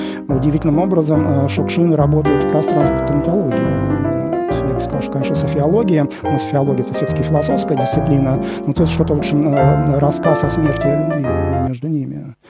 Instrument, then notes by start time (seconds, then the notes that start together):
grand piano
Already playing: G3 C4 D#4
0.30 A#1 A#2
0.73 G3 C4 D#4
1.14 G2 B3
1.57 G3 B3 F4
1.99 D2
2.25 B3 D4 G4
2.39 G3 B3 F4
2.68 F4
2.80 C2 G3 B3 E4
3.23 B3 C4 E4
3.51 E3 G3 C4
3.65 G1
3.90 D4
4.04 B3 C4 E4
4.33 F4
4.48 A#1 C#4 G4
4.76 F4
4.92 G#3 A#3 C4 C#4
5.21 G3 A#3 C#4
5.35 D#2
5.78 G3 C#4 D#4
6.22 G#2 A#4 C5 G5
6.66 G3 G#3 A#3 C4
6.94 G4 C5 D#5
7.08 D#2
7.36 D#5
7.50 G3 G#3 A#3 C4 F5
7.77 C#5 E5 G5
7.92 A1 C#3
8.34 G3 A3 C#4 F4
8.76 E1 E2
9.19 G3 A3 C#4 F4
9.53 E5
9.57 A4 C5 F5
9.61 D2
10.01 F3 C4 D4 E4
10.24 F4 A4 D5
10.43 A1
10.66 D5
10.81 F3 C4 D4 E4 E5
11.10 D5
11.24 F2 F3 G4 G#4 D#5
11.53 F5